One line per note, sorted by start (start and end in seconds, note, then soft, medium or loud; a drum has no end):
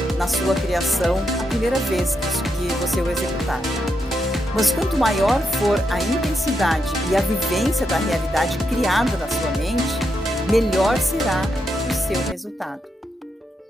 0.00 0.31 C3 loud
0.00 6.67 C3 medium
0.00 6.67 E3 medium
0.00 6.67 G3 medium
0.00 0.31 C4 medium
0.00 0.31 E4 medium
0.00 12.32 E4 medium
0.00 0.31 G4 medium
0.00 2.89 G4 medium
0.00 0.24 A#4 loud
0.00 0.31 E5 loud
0.00 12.32 E5 medium
0.00 12.32 E6 medium
0.10 0.17 C4 medium
0.10 kick loud
0.10 closed hi-hat soft
0.10 closed hi-hat medium
0.10 ride medium
0.10 shaker soft
0.22 0.31 C2 medium
0.22 0.32 A#3 medium
0.22 snare soft
0.22 closed hi-hat soft
0.22 shaker soft
0.33 0.43 C2 loud
0.33 0.48 C3 medium
0.33 0.48 C4 medium
0.33 0.48 E4 medium
0.33 0.48 G4 medium
0.33 0.40 C5 medium
0.33 0.95 D5 loud
0.33 0.48 E5 loud
0.33 closed hi-hat medium
0.33 open hi-hat loud
0.33 ride medium
0.33 shaker medium
0.45 0.55 C2 medium
0.45 closed hi-hat soft
0.45 open hi-hat medium
0.45 shaker soft
0.57 0.64 C4 loud
0.57 kick loud
0.57 snare loud
0.57 closed hi-hat medium
0.57 ride medium
0.57 shaker soft
0.69 0.79 D2 medium
0.69 closed hi-hat soft
0.80 0.91 C2 medium
0.80 1.25 C3 medium
0.80 0.88 C4 medium
0.80 1.25 C4 medium
0.80 1.25 E4 medium
0.80 1.25 G4 medium
0.80 1.25 E5 loud
0.80 closed hi-hat medium
0.80 open hi-hat loud
0.80 ride medium
0.80 shaker medium
0.92 1.02 A#1 medium
0.92 1.03 A#3 medium
0.92 closed hi-hat medium
0.92 shaker soft
1.04 1.11 C5 medium
1.04 1.47 E5 loud
1.04 kick loud
1.04 closed hi-hat loud
1.04 closed hi-hat soft
1.04 ride medium
1.04 shaker soft
1.16 1.26 C2 medium
1.16 snare soft
1.16 closed hi-hat soft
1.16 shaker soft
1.28 1.38 C2 loud
1.28 1.72 C3 medium
1.28 1.35 C4 loud
1.28 1.72 C4 medium
1.28 1.72 E4 medium
1.28 1.72 G4 medium
1.28 1.72 E5 loud
1.28 closed hi-hat medium
1.28 open hi-hat loud
1.28 ride medium
1.28 shaker medium
1.40 1.50 G1 medium
1.40 closed hi-hat medium
1.40 shaker soft
1.51 1.58 C4 medium
1.51 2.84 D5 loud
1.51 kick loud
1.51 snare loud
1.51 closed hi-hat medium
1.51 ride medium
1.51 shaker soft
1.63 1.73 G1 medium
1.63 1.74 A#3 medium
1.63 snare soft
1.63 closed hi-hat soft
1.75 1.85 C2 loud
1.75 2.19 C3 loud
1.75 2.20 C4 medium
1.75 2.20 E4 medium
1.75 2.19 G4 loud
1.75 1.82 C5 medium
1.75 2.20 E5 loud
1.75 closed hi-hat medium
1.75 open hi-hat loud
1.75 ride medium
1.75 shaker medium
1.87 1.97 C2 loud
1.87 snare soft
1.87 closed hi-hat medium
1.87 shaker soft
1.99 2.06 C4 medium
1.99 kick loud
1.99 closed hi-hat medium
1.99 ride medium
1.99 shaker soft
2.11 2.20 C2 medium
2.11 closed hi-hat soft
2.11 shaker soft
2.22 2.32 C2 loud
2.22 2.37 C3 medium
2.22 2.37 C4 medium
2.22 2.29 C4 medium
2.22 2.37 E4 medium
2.22 2.37 G4 medium
2.22 2.37 E5 loud
2.22 closed hi-hat medium
2.22 open hi-hat loud
2.22 ride medium
2.22 shaker medium
2.34 2.44 C2 medium
2.34 2.44 A#3 medium
2.34 closed hi-hat medium
2.34 shaker soft
2.45 2.53 C5 medium
2.45 kick loud
2.45 snare loud
2.45 closed hi-hat medium
2.45 open hi-hat medium
2.45 ride medium
2.45 shaker soft
2.58 2.68 D2 medium
2.58 snare soft
2.58 closed hi-hat soft
2.69 2.80 C2 loud
2.69 3.14 C3 medium
2.69 3.14 C4 medium
2.69 2.77 C4 loud
2.69 3.14 E4 medium
2.69 3.14 G4 medium
2.69 3.14 E5 loud
2.69 closed hi-hat medium
2.69 open hi-hat loud
2.69 ride medium
2.69 shaker medium
2.80 2.91 A#1 medium
2.80 snare medium
2.80 closed hi-hat medium
2.80 shaker soft
2.93 3.00 C4 medium
2.93 3.36 C5 loud
2.93 12.32 A5 medium
2.93 kick loud
2.93 closed hi-hat loud
2.93 closed hi-hat medium
2.93 ride medium
2.93 shaker soft
3.05 3.15 C2 medium
3.05 3.15 A#3 medium
3.05 closed hi-hat soft
3.05 shaker soft
3.17 3.27 C2 loud
3.17 3.61 C3 medium
3.17 3.61 C4 medium
3.17 3.61 E4 medium
3.17 3.61 G4 medium
3.17 3.24 C5 medium
3.17 3.61 E5 loud
3.17 closed hi-hat medium
3.17 open hi-hat loud
3.17 ride medium
3.17 shaker medium
3.28 3.39 G1 medium
3.28 snare soft
3.28 closed hi-hat soft
3.28 shaker soft
3.40 3.47 C4 loud
3.40 4.13 A#4 loud
3.40 kick loud
3.40 snare loud
3.40 closed hi-hat soft
3.40 closed hi-hat medium
3.40 ride medium
3.40 shaker soft
3.52 3.62 G1 medium
3.52 snare soft
3.52 closed hi-hat soft
3.64 3.74 C2 medium
3.64 4.08 C3 loud
3.64 4.08 C4 medium
3.64 3.71 C4 medium
3.64 4.08 E4 medium
3.64 4.08 G4 medium
3.64 4.08 E5 loud
3.64 closed hi-hat medium
3.64 open hi-hat loud
3.64 ride medium
3.64 shaker medium
3.75 3.86 C2 medium
3.75 3.86 A#3 medium
3.75 snare soft
3.75 closed hi-hat soft
3.75 shaker soft
3.87 3.95 C5 medium
3.87 kick loud
3.87 closed hi-hat medium
3.87 closed hi-hat soft
3.87 ride medium
3.87 shaker soft
3.99 4.09 C2 medium
3.99 snare soft
3.99 closed hi-hat soft
3.99 shaker soft
4.11 4.21 C2 loud
4.11 4.26 C3 medium
4.11 4.18 C4 loud
4.11 4.26 C4 medium
4.11 4.26 E4 medium
4.11 4.26 G4 medium
4.11 4.73 C5 loud
4.11 4.26 E5 loud
4.11 closed hi-hat medium
4.11 open hi-hat loud
4.11 ride medium
4.11 shaker medium
4.23 4.33 C2 medium
4.23 closed hi-hat soft
4.23 open hi-hat medium
4.23 shaker soft
4.34 4.42 C4 medium
4.34 kick loud
4.34 snare loud
4.34 closed hi-hat medium
4.34 ride medium
4.34 shaker soft
4.47 4.57 D2 medium
4.47 4.57 A#3 medium
4.47 closed hi-hat soft
4.58 4.69 C2 medium
4.58 5.03 C3 medium
4.58 5.03 C4 medium
4.58 5.03 E4 medium
4.58 5.03 G4 medium
4.58 4.65 C5 medium
4.58 5.03 E5 medium
4.58 closed hi-hat medium
4.58 open hi-hat loud
4.58 ride medium
4.58 shaker medium
4.70 4.80 A#1 loud
4.70 closed hi-hat medium
4.70 shaker soft
4.82 4.89 C4 loud
4.82 5.31 D5 loud
4.82 kick loud
4.82 closed hi-hat medium
4.82 closed hi-hat soft
4.82 ride medium
4.82 shaker soft
4.94 5.04 C2 medium
4.94 snare soft
4.94 closed hi-hat soft
4.94 shaker soft
5.05 5.16 C2 loud
5.05 5.50 C3 medium
5.05 5.13 C4 medium
5.05 5.50 C4 medium
5.05 5.50 E4 medium
5.05 5.50 G4 medium
5.05 5.50 E5 loud
5.05 closed hi-hat medium
5.05 open hi-hat loud
5.05 ride medium
5.05 shaker medium
5.18 5.28 G1 medium
5.18 5.28 A#3 medium
5.18 closed hi-hat soft
5.18 shaker soft
5.29 5.36 C5 medium
5.29 6.62 E5 loud
5.29 kick loud
5.29 snare loud
5.29 closed hi-hat medium
5.29 closed hi-hat loud
5.29 ride medium
5.29 shaker soft
5.41 5.51 G1 medium
5.41 snare medium
5.41 closed hi-hat soft
5.53 5.63 C2 medium
5.53 5.97 C3 loud
5.53 5.60 C4 loud
5.53 5.97 C4 medium
5.53 5.97 E4 medium
5.53 5.97 G4 medium
5.53 5.97 E5 loud
5.53 closed hi-hat medium
5.53 open hi-hat loud
5.53 ride medium
5.53 shaker medium
5.65 5.75 C2 loud
5.65 snare soft
5.65 closed hi-hat soft
5.65 shaker soft
5.77 5.84 C4 medium
5.77 kick loud
5.77 closed hi-hat soft
5.77 closed hi-hat medium
5.77 ride medium
5.77 shaker soft
5.89 5.98 C2 medium
5.89 5.99 A#3 medium
5.89 closed hi-hat soft
5.89 shaker soft
6.00 6.10 C2 loud
6.00 6.15 C3 medium
6.00 6.15 C4 medium
6.00 6.15 E4 medium
6.00 6.15 G4 medium
6.00 6.15 E5 loud
6.00 closed hi-hat medium
6.00 open hi-hat loud
6.00 ride medium
6.00 shaker medium
6.12 6.22 C2 loud
6.12 6.19 D4 medium
6.12 closed hi-hat medium
6.12 shaker soft
6.24 6.34 C4 loud
6.24 kick loud
6.24 snare loud
6.24 closed hi-hat medium
6.24 open hi-hat medium
6.24 ride medium
6.24 shaker soft
6.36 6.46 C2 medium
6.36 snare soft
6.36 closed hi-hat soft
6.47 6.58 C2 loud
6.47 6.92 C3 medium
6.47 6.52 C4 medium
6.47 6.92 D4 medium
6.47 6.92 E4 medium
6.47 6.92 A4 medium
6.47 6.92 E5 loud
6.47 closed hi-hat medium
6.47 open hi-hat loud
6.47 ride medium
6.47 shaker medium
6.59 6.69 C2 medium
6.59 6.66 G3 medium
6.59 snare soft
6.59 closed hi-hat medium
6.59 shaker soft
6.71 12.32 D3 medium
6.71 12.32 E3 medium
6.71 12.32 A3 medium
6.71 6.78 C5 medium
6.71 7.14 D5 loud
6.71 kick loud
6.71 closed hi-hat soft
6.71 closed hi-hat medium
6.71 ride medium
6.71 shaker soft
6.83 6.93 C2 medium
6.83 closed hi-hat soft
6.83 shaker soft
6.94 7.05 C2 loud
6.94 7.39 C3 medium
6.94 7.02 C4 loud
6.94 7.39 D4 medium
6.94 7.39 E4 medium
6.94 7.39 A4 medium
6.94 7.39 E5 loud
6.94 closed hi-hat medium
6.94 open hi-hat loud
6.94 ride medium
6.94 shaker medium
7.06 7.17 G1 loud
7.06 snare soft
7.06 closed hi-hat soft
7.06 shaker soft
7.18 7.25 C4 medium
7.18 7.80 C5 loud
7.18 kick loud
7.18 snare loud
7.18 closed hi-hat loud
7.18 closed hi-hat medium
7.18 ride medium
7.18 shaker soft
7.30 7.40 G1 medium
7.30 7.41 A3 medium
7.30 snare soft
7.30 closed hi-hat soft
7.42 7.52 C2 loud
7.42 7.86 C3 loud
7.42 7.86 D4 medium
7.42 7.86 E4 medium
7.42 7.86 A4 medium
7.42 7.49 C5 medium
7.42 7.86 E5 loud
7.42 closed hi-hat medium
7.42 open hi-hat loud
7.42 ride medium
7.42 shaker medium
7.54 7.64 C2 medium
7.54 snare medium
7.54 closed hi-hat medium
7.54 shaker soft
7.65 7.73 C4 loud
7.65 kick loud
7.65 closed hi-hat medium
7.65 closed hi-hat soft
7.65 ride medium
7.65 shaker soft
7.78 7.87 C2 medium
7.78 snare soft
7.78 closed hi-hat soft
7.78 shaker soft
7.89 7.99 C2 loud
7.89 8.04 C3 loud
7.89 7.96 C4 medium
7.89 8.04 D4 medium
7.89 8.04 E4 medium
7.89 8.04 A4 medium
7.89 8.04 E5 loud
7.89 8.51 E5 loud
7.89 closed hi-hat medium
7.89 open hi-hat loud
7.89 ride medium
7.89 shaker medium
8.00 8.11 C2 medium
8.00 8.11 A3 medium
8.00 closed hi-hat soft
8.00 open hi-hat medium
8.00 shaker soft
8.13 8.20 C5 medium
8.13 kick loud
8.13 snare loud
8.13 closed hi-hat medium
8.13 ride medium
8.13 shaker soft
8.25 8.35 D2 medium
8.25 closed hi-hat soft
8.36 8.47 C2 loud
8.36 8.81 C3 medium
8.36 8.44 C4 loud
8.36 8.81 D4 medium
8.36 8.81 E4 medium
8.36 8.81 A4 medium
8.36 8.81 E5 medium
8.36 closed hi-hat medium
8.36 open hi-hat loud
8.36 ride medium
8.36 shaker medium
8.48 8.58 C2 loud
8.48 closed hi-hat medium
8.48 shaker soft
8.60 8.67 C4 medium
8.60 9.03 E5 loud
8.60 kick loud
8.60 closed hi-hat loud
8.60 closed hi-hat medium
8.60 ride medium
8.60 shaker soft
8.72 8.82 C2 medium
8.72 8.82 A3 medium
8.72 snare medium
8.72 snare soft
8.72 closed hi-hat soft
8.72 shaker soft
8.84 8.94 C2 medium
8.84 9.28 C3 medium
8.84 9.28 D4 medium
8.84 9.28 E4 medium
8.84 9.28 A4 medium
8.84 8.91 C5 medium
8.84 9.28 E5 loud
8.84 closed hi-hat medium
8.84 open hi-hat loud
8.84 ride medium
8.84 shaker medium
8.96 9.06 G1 medium
8.96 closed hi-hat medium
8.96 shaker soft
9.07 9.14 C4 loud
9.07 10.40 E5 loud
9.07 kick loud
9.07 snare loud
9.07 closed hi-hat medium
9.07 closed hi-hat loud
9.07 ride medium
9.07 shaker soft
9.19 9.29 G1 medium
9.19 snare medium
9.19 closed hi-hat soft
9.31 9.41 C2 medium
9.31 9.75 C3 loud
9.31 9.38 C4 medium
9.31 9.75 D4 medium
9.31 9.75 E4 medium
9.31 9.75 A4 medium
9.31 9.75 E5 loud
9.31 closed hi-hat medium
9.31 open hi-hat loud
9.31 ride medium
9.31 shaker medium
9.43 9.53 C2 loud
9.43 9.53 A3 medium
9.43 snare soft
9.43 closed hi-hat medium
9.43 shaker soft
9.55 9.62 C5 medium
9.55 kick loud
9.55 closed hi-hat medium
9.55 ride medium
9.55 shaker soft
9.67 9.76 C2 medium
9.67 closed hi-hat soft
9.67 shaker soft
9.78 9.88 C2 loud
9.78 9.93 C3 medium
9.78 9.85 C4 loud
9.78 9.93 D4 medium
9.78 9.93 E4 medium
9.78 9.93 A4 medium
9.78 9.93 E5 loud
9.78 closed hi-hat medium
9.78 open hi-hat loud
9.78 ride medium
9.78 shaker medium
9.90 10.00 C2 loud
9.90 closed hi-hat medium
9.90 shaker soft
10.02 10.09 C4 medium
10.02 kick loud
10.02 snare loud
10.02 closed hi-hat medium
10.02 open hi-hat medium
10.02 ride medium
10.02 shaker soft
10.14 10.24 D2 medium
10.14 10.24 A3 medium
10.14 snare soft
10.14 closed hi-hat soft
10.25 10.36 C2 loud
10.25 10.70 C3 medium
10.25 10.70 D4 medium
10.25 10.70 E4 medium
10.25 10.70 A4 medium
10.25 10.32 C5 medium
10.25 10.70 E5 medium
10.25 closed hi-hat medium
10.25 open hi-hat loud
10.25 ride medium
10.25 shaker medium
10.37 10.47 C2 medium
10.37 snare soft
10.37 closed hi-hat medium
10.37 shaker soft
10.49 10.56 C4 loud
10.49 10.98 E5 loud
10.49 kick loud
10.49 closed hi-hat medium
10.49 closed hi-hat loud
10.49 ride medium
10.49 shaker soft
10.61 10.71 C2 medium
10.61 closed hi-hat soft
10.61 shaker soft
10.73 10.83 C2 loud
10.73 11.17 C3 medium
10.73 10.80 C4 medium
10.73 11.17 D4 medium
10.73 11.17 E4 medium
10.73 11.17 A4 medium
10.73 11.17 E5 loud
10.73 closed hi-hat medium
10.73 open hi-hat loud
10.73 ride medium
10.73 shaker medium
10.85 10.94 G1 medium
10.85 10.95 A3 medium
10.85 snare soft
10.85 closed hi-hat medium
10.85 shaker soft
10.95 11.03 C5 medium
10.95 11.58 D5 loud
10.95 kick loud
10.95 snare loud
10.95 closed hi-hat medium
10.95 ride medium
10.95 shaker soft
11.08 11.18 G1 medium
11.08 snare medium
11.08 closed hi-hat soft
11.20 11.30 C2 loud
11.20 11.64 C3 loud
11.20 11.27 C4 loud
11.20 11.64 D4 medium
11.20 11.64 E4 medium
11.20 11.64 A4 medium
11.20 11.64 E5 loud
11.20 snare loud
11.20 closed hi-hat medium
11.20 open hi-hat loud
11.20 ride medium
11.20 shaker medium
11.32 11.42 C2 medium
11.32 snare medium
11.32 closed hi-hat medium
11.32 shaker soft
11.43 11.51 C4 medium
11.43 kick loud
11.43 closed hi-hat medium
11.43 ride medium
11.43 shaker soft
11.55 11.65 C2 medium
11.55 11.66 A3 medium
11.55 snare soft
11.55 closed hi-hat soft
11.55 shaker soft
11.67 11.77 C2 loud
11.67 11.82 C3 medium
11.67 11.82 D4 medium
11.67 11.82 E4 medium
11.67 11.82 A4 medium
11.67 11.74 C5 medium
11.67 12.29 E5 loud
11.67 11.82 E5 loud
11.67 closed hi-hat medium
11.67 open hi-hat loud
11.67 ride medium
11.67 shaker medium
11.79 11.89 C2 medium
11.79 closed hi-hat soft
11.79 open hi-hat medium
11.79 shaker soft
11.91 11.98 C4 loud
11.91 kick loud
11.91 snare loud
11.91 closed hi-hat medium
11.91 ride medium
11.91 shaker medium
12.03 12.13 D2 medium
12.03 closed hi-hat soft
12.14 12.24 C2 loud
12.14 12.32 C3 medium
12.14 12.21 C4 medium
12.14 12.32 D4 medium
12.14 12.32 E4 medium
12.14 12.32 A4 medium
12.14 12.32 E5 loud
12.14 closed hi-hat medium
12.14 open hi-hat loud
12.14 ride medium
12.14 shaker medium
12.26 12.32 C2 medium
12.26 12.32 A3 medium
12.26 closed hi-hat medium
12.26 shaker soft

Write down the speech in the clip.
na sua criação a primeira vez que você o executar. Mas quanto maior for a intensidade e a vivência da realidade criada na sua mente, melhor será o seu resultado.